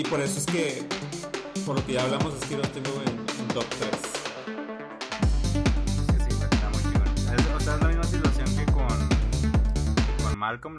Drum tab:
CC |----------------|----------------|----------------|x---------------|
HH |x-oxxxoxxxoxx-ox|x-oxxxoxxxoxx-ox|x-oxxxox--------|x-oxxxoxxxoxx-ox|
TB |----------------|----------------|----------------|x-xxx-xxx-xxx-xx|
SD |o---o---o---o---|o-o-o-o-o-o-o-o-|oooooooo------oo|----o-------o---|
BD |----------------|o---o---o---o---|o---o-----------|o---o---o---o---|

CC |----------------|----------------|
HH |x-oxxxoxxxoxx-ox|x-oxxxoxxxoxx-ox|
TB |x-xxx-xxx-xxx-xx|x-xxx-xxx-xxx-xx|
SD |-o--o-------o---|----o-------o---|
BD |o---o---o---o---|o---o---o---o---|